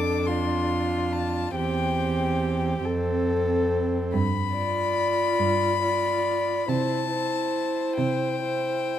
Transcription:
Already playing: F2 D4 A4 D6
0.27 F4 C6
1.12 A5
1.55 E2 C4 G4 G5
2.85 F2 C4 A4
4.14 G2 B5
4.56 F4 D5
5.39 G2
5.83 F4 D5
6.68 C3 E4 C5 A5
7.12 E4 C5
7.98 C3 G5
8.43 E4 C5

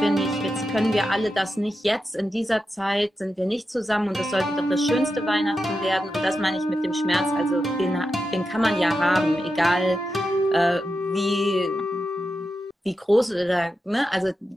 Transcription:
Already playing: D4
0.17 C4
0.25 C4
0.32 C4
0.40 C4
0.48 C4
0.56 C4
0.62 C4
0.68 C4
0.78 C4
0.85 C4
0.92 C4
1.00 C4
4.15 C4
4.39 D4
4.88 D#4
5.57 G4
5.64 F4
6.07 F4
6.14 D#4
6.90 D#4
7.14 D4
7.64 C4
8.14 F4
8.65 D#4
8.72 D4
8.79 D#4
8.91 D4
9.15 D#4
9.57 G4
9.63 F4
10.14 G4

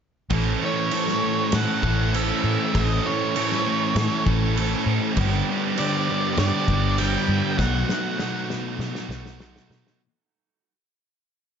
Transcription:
0.30 A1 A2 E3 A3 C#4 A4, kick, crash
0.61 E3 A3 C#5
0.91 A2 E3 A3 C#4, crash
0.96 A4
1.08 snare
1.22 E3 A3
1.51 A2 E3 A3 C#4 A4 F#5, snare, crash
1.82 A1 E3 A3 C#4 A4, kick
2.13 A2 E3 A3 C#4 A4 E5, crash
2.44 A2
2.73 A1 A2 E3 A3 C#4 A4 D#5, kick, crash
3.05 E3 A3 C#5
3.34 A2 E3 A3 C#4 A4, crash
3.38 A3
3.52 snare
3.66 E3 A3
3.95 A2 E3 A3 C#4 A4, snare, crash
4.25 A1 E3 A3 C#4 A4, kick
4.56 A2 E3 A3 C#4 A4, crash
4.86 A2
5.16 G1 G2 D3 G3 B3 D4 G4, kick, crash
5.20 G3
5.48 D3 G3
5.76 G2 D3 G3 B3 D4 D5, crash
5.80 G4
6.08 D3 G3
6.37 G2 D3 G3 B3 D4 G4 D5, snare, crash
6.67 G1 D3 G3 B3 D4 G4, kick
6.71 G3
6.98 G2 D3 G3 B3 D4 G4 G5, crash
7.28 G2
7.58 B1 B2 F#3 A3 B3 D#4 F#4 F#5, kick, snare
7.88 F#3 B3, snare
8.19 B2 F#3 A3 B3 D#4 F#4, snare
8.49 F#3 B3, snare
8.79 B2 F#3 A3 D#4 F#4, snare
8.95 snare
9.09 B1 F#3 B3 D#4 F#4, snare
9.13 A3
9.26 snare
9.39 B2 F#3 A3 D#4 F#4, snare
9.43 B3
9.56 snare
9.70 B2, snare
9.87 snare

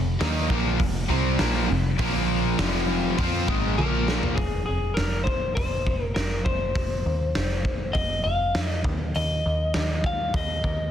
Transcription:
Already playing: F1 F2 C3
0.19 D#2 D#3 A#3 D#4, snare, open hi-hat
0.49 A#1 A#2 F3 A#3, kick
0.79 F1 F2 C3, kick, open hi-hat
1.09 C2 C3 G3 C4
1.38 A#1 A#2 F3 A#3, snare, open hi-hat
1.69 F1 F2 C3
1.99 A#1 A#2 F3 A#3, kick, open hi-hat
2.59 F1 F2 C3 F3, snare, open hi-hat
3.19 F2 F3 C4 F4, kick, open hi-hat
3.47 G#1 G#2 D#3 G#3, kick
3.77 A#1 A#2 F3 A#3 A#4, high tom
4.08 snare
4.23 floor tom
4.35 F1 G#4, kick, open hi-hat
4.66 F1 G#4
4.94 A#4, snare, open hi-hat
4.99 F1
5.24 C5, kick
5.55 F1 C5, kick, open hi-hat
5.87 F1, kick
6.14 F1 A#4, snare, open hi-hat
6.45 F1 C5, kick
6.75 F1, kick, open hi-hat
7.06 D#2
7.35 F1, snare, open hi-hat
7.65 kick
7.93 F1 D#5, kick, open hi-hat
8.24 F1 F5
8.55 F2, snare, open hi-hat
8.68 D#5
8.84 D#2, kick
9.15 D#2 D#5, open hi-hat
9.46 D#2
9.74 D#2, snare, open hi-hat
10.04 F5, kick
10.34 D#2 D#5, kick, open hi-hat
10.64 D#2, kick

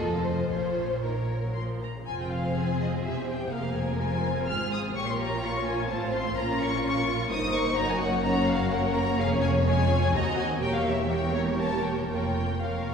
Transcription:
0.00 F1 F2 F3 F4 A4 D#5
0.24 C5
0.50 A#1 A#2 F3 F4 C5 C#5
1.02 D#3 A#4 C#5
1.29 F3
1.43 F#3
1.54 F3 C6
1.82 D#3 A#5
1.97 C#3
2.06 F1 F2 C4 F4 G#4 C5 G#5
2.21 G5
2.32 F5
2.56 F4 G#5
2.81 D#5
3.02 E1 E2 G4 C5 E5
3.29 G5
3.51 F1 F2 A#3 G#4 A#4 C5 F5
3.76 G#5
3.99 G#3 F4 G#5
4.24 C4
4.46 G#1 G#2 G#4 F6
4.72 D#6
4.95 A#1 A#2 A#3 F4 G4 C#5 C#6
5.10 C6
5.21 A#5
5.42 F4 C#6
5.67 G#5
5.89 A1 A2 C4 F4 C5 A5
6.14 C6
6.37 A#1 A#2 C#4 F4 A#4 A#5
6.62 C#6
6.85 C#4 A#4 C#6
7.09 A#3
7.30 G1 G2 D#4 A#4 C5 D#6
7.55 C#6
7.77 F#1 F#2 F#4 C#5 A#5
7.89 G#5
8.01 F#5
8.24 C#4 F#4 C#5 A#5
8.48 F5
8.72 A#3 A#4 C#5 F#5
8.96 A#5
9.19 F1 F2 C#4 G#4 F5
9.43 G#5
9.67 G#3 F4 G#4 G#5
9.90 C#4
10.14 D#2 C4 F#4 D#5 A#5
10.39 G#5
10.62 E1 E2 A#3 G4 A#4 C#5 G5
10.75 F5
10.87 E5
11.10 A#3 G4 A#4 C#5 G5
11.35 C#5
11.60 A5
11.85 G5
12.10 F1 F2 A#3 F4 A#4 C#5 G5
12.63 A#3 F4 A#4 C#5 F5

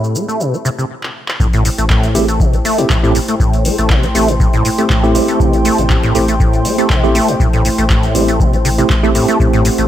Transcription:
Already playing: A2 A3 C4 E4 G4 A4 C5 E5 F#5 B5
0.04 shaker
0.15 A3, shaker
0.28 A3, shaker
0.40 B2, shaker
0.53 A3, shaker
0.65 C3, shaker
0.78 C3, shaker
1.03 clap
1.28 clap
1.40 A1 A2 A3 E4 C5 G5, kick, shaker
1.53 A2, closed hi-hat, shaker
1.65 A2, open hi-hat, shaker
1.78 A1 A3, closed hi-hat, shaker
1.90 A2, kick, clap, shaker
2.03 closed hi-hat, shaker
2.15 A1 A3 C4 E4 G4, open hi-hat, shaker
2.28 A3, closed hi-hat, shaker
2.40 B2 C6, kick, shaker
2.53 A1 A3, closed hi-hat, shaker
2.65 A3, open hi-hat, shaker
2.78 A2 A3 C4 E4 G4, closed hi-hat, shaker
2.90 A1 A2, kick, clap, shaker
3.03 A2 A3 C4 E4 G4, shaker
3.15 A2, open hi-hat, shaker
3.28 A3, closed hi-hat, shaker
3.40 A1 A2, kick, shaker
3.53 closed hi-hat, shaker
3.65 A3, open hi-hat, shaker
3.78 A1 A3, closed hi-hat, shaker
3.90 B2, kick, clap, shaker
4.03 A3, closed hi-hat, shaker
4.15 A1 A3 C4 E4 G4, open hi-hat, shaker
4.28 A2, closed hi-hat, shaker
4.40 A2, kick, shaker
4.53 A1 A2, closed hi-hat, shaker
4.65 A2, open hi-hat, shaker
4.78 A3 C4 E4 G4, closed hi-hat, shaker
4.90 A1 A2, kick, clap, shaker
5.03 A3 C4 E4 G4, shaker
5.15 A3 C4 E4 G4, open hi-hat, shaker
5.28 A3, closed hi-hat, shaker
5.40 A1 B2, kick, shaker
5.53 A3, closed hi-hat, shaker
5.65 A3, open hi-hat, shaker
5.78 A1 A2, closed hi-hat, shaker
5.90 A2, kick, clap, shaker
6.03 A2, closed hi-hat, shaker
6.15 A1 A2 A3 C4 E4 G4, open hi-hat, shaker
6.28 A3, closed hi-hat, shaker
6.40 A2, kick, shaker
6.53 A1, closed hi-hat, shaker
6.65 A3, open hi-hat, shaker
6.78 A3 C4 E4 G4, closed hi-hat, shaker
6.90 A1 B2, kick, clap, shaker
7.03 A3 C4 E4 G4, shaker
7.15 A3, open hi-hat, shaker
7.28 A2, closed hi-hat, shaker
7.40 A1 A2, kick, shaker
7.53 A2, closed hi-hat, shaker
7.65 A2, open hi-hat, shaker
7.78 A1 A3, closed hi-hat, shaker
7.90 A2, kick, clap, shaker
8.03 closed hi-hat, shaker
8.15 A1 A3 C4 E4 G4, open hi-hat, shaker
8.28 A3, closed hi-hat, shaker
8.40 B2, kick, shaker
8.53 A1 A3, closed hi-hat, shaker
8.65 C3, open hi-hat, shaker
8.78 C3 A3 C4 E4 G4, closed hi-hat, shaker
8.90 A1 A3, kick, clap, shaker
9.03 A3 C4 E4 G4, shaker
9.15 A2 A3 C4 E4 G4, open hi-hat, shaker
9.28 A3, closed hi-hat, shaker
9.40 A1 A2 F#5, kick, shaker
9.53 A2, closed hi-hat, shaker
9.65 A2, open hi-hat, shaker
9.78 A1 A3, closed hi-hat, shaker

